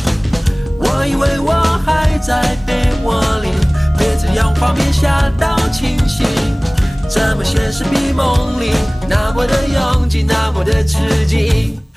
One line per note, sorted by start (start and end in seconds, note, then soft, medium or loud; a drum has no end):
0.04 0.24 D#1 loud
0.04 kick loud
0.04 closed hi-hat medium
0.25 0.45 D#1 loud
0.25 kick loud
0.25 snare medium
0.25 clap medium
0.25 closed hi-hat soft
0.30 closed hi-hat medium
0.35 closed hi-hat medium
0.41 closed hi-hat medium
0.46 0.65 D#1 loud
0.46 1.24 A#4 loud
0.46 closed hi-hat medium
0.66 0.88 D#1 loud
0.66 kick medium
0.66 closed hi-hat medium
0.87 1.04 F#2 loud
0.87 closed hi-hat medium
0.97 cross-stick medium
1.02 1.17 D#1 loud
1.07 closed hi-hat medium
1.12 closed hi-hat medium
1.18 closed hi-hat medium
1.23 closed hi-hat soft
1.28 snare loud
1.28 clap medium
1.28 closed hi-hat medium
1.48 1.68 D#2 loud
1.48 kick loud
1.48 snare medium
1.48 clap medium
1.48 closed hi-hat medium
1.69 1.89 D#1 loud
1.69 kick loud
1.69 closed hi-hat medium
1.89 2.09 D#1 loud
1.89 kick loud
1.89 closed hi-hat medium
2.10 2.30 D#1 loud
2.10 2.27 D#5 medium
2.10 2.49 F#5 loud
2.10 2.26 D#6 medium
2.10 kick loud
2.10 closed hi-hat medium
2.30 3.09 D#1 loud
2.30 2.70 F#5 medium
2.30 2.69 F#6 medium
2.30 kick medium
2.30 closed hi-hat medium
2.51 closed hi-hat medium
2.71 2.89 F5 medium
2.71 2.88 F6 medium
2.71 closed hi-hat medium
2.92 3.09 D#5 medium
2.92 3.09 D#6 medium
2.92 snare loud
2.92 clap medium
2.92 closed hi-hat medium
3.13 3.32 D#1 loud
3.13 3.30 F5 medium
3.13 3.29 F6 medium
3.13 kick loud
3.13 closed hi-hat medium
3.33 3.53 D#1 loud
3.33 3.50 F#5 medium
3.33 3.50 F#6 loud
3.33 kick loud
3.33 closed hi-hat medium
3.54 3.74 D#1 loud
3.54 3.71 F5 medium
3.54 3.70 F6 medium
3.54 kick loud
3.54 snare medium
3.54 clap medium
3.54 closed hi-hat soft
3.59 closed hi-hat medium
3.64 closed hi-hat medium
3.69 closed hi-hat medium
3.74 3.94 D#1 loud
3.74 3.91 D#5 medium
3.74 4.53 F5 loud
3.74 3.91 D#6 loud
3.74 closed hi-hat medium
3.95 4.44 D#1 loud
3.95 4.24 D#5 medium
3.95 4.24 D#6 medium
3.95 kick medium
3.95 closed hi-hat medium
4.15 closed hi-hat medium
4.26 4.43 F#5 medium
4.26 4.42 F#6 medium
4.36 closed hi-hat medium
4.46 4.55 F5 medium
4.46 4.54 F6 medium
4.56 4.86 D#5 medium
4.56 4.86 D#6 loud
4.56 snare loud
4.56 clap medium
4.56 closed hi-hat medium
4.77 4.97 D#1 loud
4.77 kick loud
4.77 snare medium
4.77 clap medium
4.77 closed hi-hat medium
4.88 4.96 B5 medium
4.88 4.96 B6 medium
4.97 5.17 D#1 loud
4.97 5.15 C#5 medium
4.97 5.14 C#6 medium
4.97 kick loud
4.97 closed hi-hat medium
5.18 5.38 D#2 loud
5.18 kick loud
5.18 closed hi-hat medium
5.39 5.58 D#1 loud
5.39 5.56 D#5 medium
5.39 5.77 F#5 loud
5.39 5.55 D#6 medium
5.39 kick loud
5.39 closed hi-hat medium
5.59 6.02 D#1 loud
5.59 5.98 F#5 medium
5.59 5.98 F#6 medium
5.59 kick medium
5.59 closed hi-hat medium
5.80 closed hi-hat medium
6.00 6.39 F#1 loud
6.00 6.17 F5 medium
6.00 6.17 F6 medium
6.00 closed hi-hat medium
6.21 6.38 D#5 medium
6.21 6.37 D#6 medium
6.21 snare loud
6.21 clap medium
6.21 closed hi-hat medium
6.41 6.61 A#1 loud
6.41 6.58 F5 medium
6.41 6.58 F6 medium
6.41 kick loud
6.41 closed hi-hat medium
6.62 6.82 D#1 loud
6.62 6.79 F#5 medium
6.62 6.79 F#6 medium
6.62 kick loud
6.62 closed hi-hat medium
6.83 7.02 D#1 loud
6.83 7.00 F5 medium
6.83 6.99 F6 medium
6.83 kick loud
6.83 snare loud
6.83 clap medium
6.83 closed hi-hat soft
6.88 closed hi-hat medium
6.93 closed hi-hat medium
6.98 closed hi-hat medium
7.03 7.23 D#1 loud
7.03 7.81 A#4 loud
7.03 7.20 D#5 medium
7.03 7.20 D#6 medium
7.03 closed hi-hat medium
7.24 7.46 D#1 loud
7.24 7.53 D#5 medium
7.24 7.53 D#6 medium
7.24 kick medium
7.24 closed hi-hat medium
7.44 7.61 F#2 loud
7.44 closed hi-hat medium
7.54 7.71 F#5 medium
7.54 7.71 F#6 medium
7.54 cross-stick medium
7.60 7.74 D#1 medium
7.65 closed hi-hat medium
7.70 closed hi-hat medium
7.75 7.84 F5 medium
7.75 7.83 F6 medium
7.75 closed hi-hat soft
7.80 closed hi-hat soft
7.85 8.15 D#5 medium
7.85 8.15 D#6 medium
7.85 snare loud
7.85 clap medium
7.85 closed hi-hat medium
7.85 reverse cymbal medium
8.06 8.26 D#2 loud
8.06 kick loud
8.06 snare medium
8.06 clap medium
8.06 closed hi-hat medium
8.16 8.24 B5 medium
8.16 8.25 B6 medium
8.26 8.43 C#5 medium
8.26 8.43 C#6 medium
8.26 kick loud
8.26 snare medium
8.47 8.64 D#5 medium
8.47 8.63 D#6 medium
8.67 8.87 D#1 loud
8.67 9.84 F#3 medium
8.67 9.84 D#4 medium
8.67 9.84 A#4 medium
8.67 8.84 D#5 medium
8.67 9.06 F#5 loud
8.67 8.84 D#6 medium
8.67 kick loud
8.67 closed hi-hat medium
8.67 crash loud
8.88 9.67 D#1 loud
8.88 9.27 F#5 medium
8.88 9.27 F#6 medium
8.88 kick medium
8.88 closed hi-hat medium
9.09 closed hi-hat medium
9.29 9.46 F5 medium
9.29 9.46 F6 medium
9.29 closed hi-hat medium
9.50 9.67 D#5 medium
9.50 9.66 D#6 medium
9.50 snare loud
9.50 clap medium
9.50 closed hi-hat medium
9.70 9.84 D#1 loud
9.70 9.84 F5 medium
9.70 9.84 F6 medium
9.70 kick loud
9.70 closed hi-hat medium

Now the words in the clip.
我以为我还在被窝里，被这样画面吓到清醒。怎么现实比梦里那么的拥挤，那么的刺激？